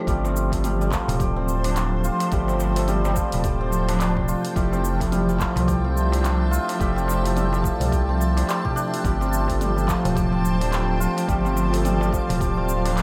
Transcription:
Already playing: F3 C4 D4 F4 G4
0.07 G1 F3 G3 A3 C4 G4 C5 G5 A5, kick, open hi-hat, cabasa
0.25 C4, darbuka ka, cabasa
0.36 cabasa
0.50 F3 A3 C4 A4, kick, open hi-hat, darbuka ka, cabasa
0.64 G3, mid tom, open hi-hat, cabasa
0.81 G3, cabasa
0.92 F3, kick, clap, cabasa
1.08 D1, open hi-hat, darbuka ka, darbuka dum, cabasa
1.19 G4, kick, open hi-hat, darbuka tek, darbuka dum, cabasa
1.36 C4
1.48 cabasa
1.64 D4, open hi-hat, darbuka tek, cabasa
1.76 D4, clap, open hi-hat, cabasa
2.04 F4, cabasa
2.20 open hi-hat, darbuka tek, cabasa
2.31 G1 F3 G3 A3 C4 G4, kick, open hi-hat, cabasa
2.48 C4, darbuka ka, cabasa
2.60 darbuka tek, cabasa
2.75 F3 A3 C4, open hi-hat, darbuka ka, cabasa
2.79 A4
2.88 G3, mid tom, open hi-hat, cabasa
3.05 G3, darbuka ka, darbuka tek, cabasa
3.16 F3, kick, cabasa
3.32 D1, open hi-hat, darbuka ka, darbuka dum, cabasa
3.44 G4, kick, open hi-hat, cabasa
3.61 C4
3.72 darbuka tek, cabasa
3.88 D4, open hi-hat, darbuka tek, cabasa
4.00 D4, clap, open hi-hat, cabasa
4.17 kick, darbuka dum
4.28 F4, cabasa
4.45 open hi-hat, cabasa
4.55 F1 F3 G3 A3 E4 G4 E5, kick, open hi-hat, cabasa
4.72 C4, darbuka ka, cabasa
4.85 cabasa
4.99 F3 A3 E4, kick, open hi-hat, darbuka ka, cabasa
5.03 A4
5.12 G3, mid tom, open hi-hat, cabasa
5.29 G3, cabasa
5.40 F3, kick, clap, cabasa
5.56 C2, open hi-hat, darbuka ka, darbuka dum, cabasa
5.68 G4, kick, open hi-hat, darbuka tek, darbuka dum, cabasa
5.84 C4
5.97 cabasa
6.12 D4, open hi-hat, darbuka tek, cabasa
6.24 D4, clap, open hi-hat, cabasa
6.51 F4, cabasa
6.69 open hi-hat, darbuka tek, cabasa
6.79 F1 F3 G3 A3 G4 E5, kick, open hi-hat, cabasa
6.96 C4, darbuka ka, cabasa
7.08 darbuka tek, cabasa
7.23 F3 A3 E4, open hi-hat, darbuka ka, cabasa
7.27 A4
7.36 G3, mid tom, open hi-hat, cabasa
7.53 G3, darbuka ka, darbuka tek, cabasa
7.64 F3, kick, cabasa
7.80 C2, open hi-hat, darbuka ka, darbuka dum, cabasa
7.92 G4, kick, open hi-hat, cabasa
8.09 C4
8.20 darbuka tek, cabasa
8.37 C2 D4, open hi-hat, darbuka tek, cabasa
8.48 G3, clap, open hi-hat, cabasa
8.65 G4, kick, darbuka dum
8.76 D4, cabasa
8.94 open hi-hat, cabasa
9.04 G1 F3 G3 A3 C4 G4 C5 G5, kick, open hi-hat, cabasa
9.21 C4, darbuka ka, cabasa
9.33 cabasa
9.46 F3 A3 C4, kick, open hi-hat, darbuka ka, cabasa
9.51 A4
9.61 G3, mid tom, open hi-hat, cabasa
9.76 G3, cabasa
9.88 F3, kick, clap, cabasa
10.05 D1, open hi-hat, darbuka ka, darbuka dum, cabasa
10.15 G4, kick, open hi-hat, darbuka tek, darbuka dum, cabasa
10.32 C4
10.45 cabasa
10.61 D4, open hi-hat, darbuka tek, cabasa
10.72 D4, clap, open hi-hat, cabasa
11.00 F4, cabasa
11.17 open hi-hat, darbuka tek, cabasa
11.28 G1 F3 G3 A3 C4 G4 F5, kick, open hi-hat, cabasa
11.45 C4, darbuka ka, cabasa
11.57 darbuka tek, cabasa
11.71 F3 A3 C4, open hi-hat, darbuka ka, cabasa
11.75 A4
11.84 G3, mid tom, open hi-hat, cabasa
12.01 G3, darbuka ka, darbuka tek, cabasa
12.13 F3, kick, cabasa
12.29 D1, open hi-hat, darbuka ka, darbuka dum, cabasa
12.41 G4, kick, open hi-hat, cabasa
12.57 C4
12.68 darbuka tek, cabasa
12.85 D4, open hi-hat, darbuka tek, cabasa
12.97 D4, clap, open hi-hat, cabasa

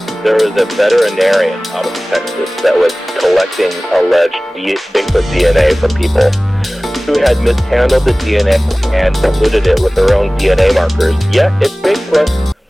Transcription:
Already playing: F3 A#3, riser
0.08 G1 A#3 D4 F4 A4, kick, closed hi-hat, tambourine
0.27 A#1
0.39 cross-stick, closed hi-hat, tambourine
0.59 A#3 D4 F4 A4, kick, closed hi-hat, tambourine
0.71 snare, closed hi-hat, tambourine
0.90 closed hi-hat
0.98 closed hi-hat, tambourine
1.08 closed hi-hat
1.21 G1, closed hi-hat, tambourine
1.33 closed hi-hat, tambourine
1.52 F1
1.64 F1, closed hi-hat, tambourine
1.83 A#3 D4 F4 A4, tambourine
1.95 snare, closed hi-hat, tambourine
2.15 D2 A#3 D4 F4 C5, closed hi-hat
2.27 closed hi-hat, tambourine
2.46 tambourine
2.58 A#3 D4 F4 A4, kick, closed hi-hat, tambourine
2.89 G2, cross-stick, closed hi-hat, tambourine
3.08 A#3 D4 F4 A4, kick, closed hi-hat, tambourine
3.20 snare, closed hi-hat, tambourine
3.39 F1, closed hi-hat
3.52 snare, tambourine
3.71 G1, closed hi-hat, tambourine
3.83 A#3 D4 F4 A4
4.33 A#3 D4 F4 A4
4.65 high tom
4.71 high tom
4.77 snare, high tom
4.86 high tom
4.96 A#3 D4 F4 A4, snare
5.08 G1 F3 A#3 D4 F4 G4 A4, kick, closed hi-hat, tambourine, crash, impact
5.39 cross-stick, open hi-hat, tambourine
5.58 F1 A#3 D4 F4 A4, kick, closed hi-hat, tambourine
5.70 D2, snare, closed hi-hat, tambourine
5.90 closed hi-hat
6.03 tambourine
6.20 G2, closed hi-hat, tambourine
6.32 closed hi-hat, tambourine
6.64 open hi-hat, tambourine
6.83 A#3 D4 F4 A4, tambourine
6.95 snare, closed hi-hat, tambourine
7.15 A#3 D4 F4 C5, closed hi-hat
7.26 C2, closed hi-hat, tambourine
7.46 tambourine
7.58 A#3 D4 F4 A4, kick, closed hi-hat, tambourine
7.89 G1, cross-stick, open hi-hat, tambourine
8.08 A#3 D4 F4 A4, kick, closed hi-hat, tambourine
8.21 D2, snare, closed hi-hat, tambourine
8.40 closed hi-hat
8.52 snare, tambourine
8.71 A#1, closed hi-hat, tambourine
8.83 A#3 D4 F4 A4, closed hi-hat, tambourine
9.02 G1
9.14 A#3 D4 F4 A4, cross-stick, open hi-hat, tambourine
9.34 tambourine
9.45 G1, snare, closed hi-hat, tambourine
9.65 kick, closed hi-hat
9.77 kick, closed hi-hat, tambourine
9.96 G1, tambourine
10.08 G1 A#3 D4 F4 A4, kick, closed hi-hat, tambourine
10.39 cross-stick, open hi-hat, tambourine
10.58 F1 A#3 D4 F4 A4, kick, closed hi-hat, tambourine
10.70 D2, snare, closed hi-hat, tambourine
10.90 closed hi-hat
11.01 tambourine
11.20 G2, closed hi-hat, tambourine
11.33 closed hi-hat, tambourine
11.64 open hi-hat, tambourine
11.84 A#3 D4 F4 A4, tambourine
11.96 snare, closed hi-hat, tambourine
12.14 A#3 D4 F4 C5, closed hi-hat
12.26 C2, closed hi-hat, tambourine
12.46 tambourine

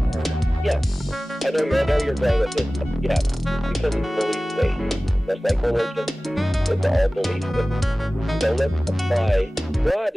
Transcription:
Already playing: B1 D#3 A3 B3 F#4, swell
0.13 D#2, closed hi-hat
0.25 D#2, snare, closed hi-hat
0.42 kick, closed hi-hat
0.71 closed hi-hat
0.82 F#1 E3 C#4, kick, closed hi-hat, crash
1.00 cross-stick
1.12 C#4
1.29 C#4
1.41 snare, closed hi-hat
1.58 E4 G#4 A4 C#5, closed hi-hat
1.70 C#2 E4
1.87 E4, kick, cross-stick
2.00 closed hi-hat
2.17 closed hi-hat
2.28 F#4, kick
2.46 F#4, cross-stick
2.52 closed hi-hat
2.58 C#2, snare
2.75 closed hi-hat
2.87 E1
3.16 E1 G#5, kick, closed hi-hat
3.21 closed hi-hat
3.25 closed hi-hat
3.29 closed hi-hat
3.34 cross-stick, closed hi-hat
3.37 closed hi-hat
3.40 closed hi-hat
3.43 C#4, closed hi-hat
3.63 C#4
3.75 A1, snare, closed hi-hat
3.91 E4 G#4 A4 C#5, closed hi-hat
4.04 F#4
4.21 cross-stick, closed hi-hat
4.33 closed hi-hat
4.50 closed hi-hat
4.62 F#1, kick
4.79 E4 G#4 A4 C#5
4.91 snare, closed hi-hat
5.08 kick, closed hi-hat
5.49 B1 D#3 A3 B3 F#4, kick, closed hi-hat
5.67 cross-stick
5.79 C#4
5.96 C#4
6.08 snare, closed hi-hat
6.25 D#4 F#4 A4 C#5, closed hi-hat
6.37 F#2 D#4
6.53 D#4, kick, cross-stick, closed hi-hat
6.66 closed hi-hat
6.83 closed hi-hat
6.95 kick
7.12 cross-stick
7.24 F#2 B3, snare, closed hi-hat
7.42 B3, closed hi-hat
7.53 A1 B3
7.70 B3
7.82 A1 C#4, kick, closed hi-hat
7.99 C#4, cross-stick
8.29 D#4
8.41 D#2 D#4, snare, closed hi-hat
8.58 closed hi-hat
8.70 D#2
8.87 F#2, cross-stick, closed hi-hat
8.99 F#4, closed hi-hat
9.16 F#4, closed hi-hat
9.28 kick
9.57 D#2, snare, closed hi-hat
9.74 B1 D#4 F#4 A4 C#5, kick, closed hi-hat

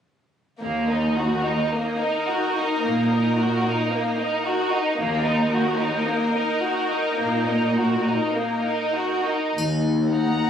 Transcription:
0.61 D#2 A#3 D#4 A#4
0.90 D#4
1.17 F#4
1.46 D#4
1.73 A#3
2.00 D#4
2.29 F#4
2.57 D#4
2.83 A#2 A#3
3.10 D#4
3.38 F#4
3.66 D#4
3.92 A#3
4.19 D#4
4.45 F#4
4.72 D#4
4.98 D#2 A#3 D#4 A#4
5.25 D#4
5.53 F#4
5.80 D#4
6.07 A#3
6.35 D#4
6.63 F#4
6.90 D#4
7.18 A#2 A#3
7.47 D#4
7.76 F#4
8.04 D#4
8.34 A#3
8.65 D#4
8.95 F#4
9.25 D#4
9.56 D#2 D#4, triangle
10.11 D#4 F#5 A#5

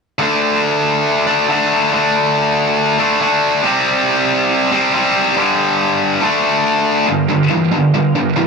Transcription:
0.19 D3 A3 D4
1.27 D3 A3 D4
1.49 D3 A3 D4
1.92 D3 A3 D4
2.99 D3 A3 D4
3.19 D3 A3 D4
3.62 C3 G3 C4
4.71 C3 G3 C4
4.92 C3 G3 C4
5.35 G2 D3 G3
6.21 D3 A3 D4
7.07 G2 D3 F4 A#4
7.12 B3 G4
7.30 G2 D3
7.50 G2 E3
7.72 G2 D3
7.94 G2 D3
8.15 G2 D3
8.36 G2 E3

